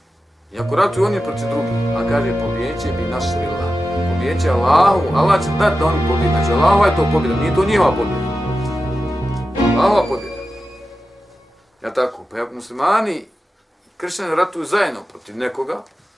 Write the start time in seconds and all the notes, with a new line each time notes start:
0.57 A#1 A#2 A#3 F4 A#4 C#5 D#5 F5
0.97 A#2
1.34 A#2
1.71 A#2
2.09 A#2
2.46 A#2
2.83 F1 F2 A3 A4 C5
3.21 F2 F5
3.60 F2
3.96 F2
4.34 F2
4.70 F2 A4 A5
5.07 D#2 D#3 A#3 F4 G4 F5 D#6
5.47 D#3
5.83 D#3 E6
6.21 D#3 F5
6.59 D#3
6.97 D#3
7.32 C2 C3 D#4 F#4
7.70 C3 A4 A5
8.09 C3
8.47 C3
8.84 C3
9.22 C3
9.56 A#1 A#2 A#3 C#4 F4 A#4 C#5 D7
10.40 D#7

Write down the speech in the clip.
Iako ratuju oni proti drugi, a kaže pobjeće bi nasrila, pobjeće Allahu, Allah će dati da oni pobjedu, znači Allahu je to pobjeda, nije to njihova pobjeda. To je Allahova pobjeda. Ja tako, pa ako muslimani kršćani ratuju zajedno protiv nekoga,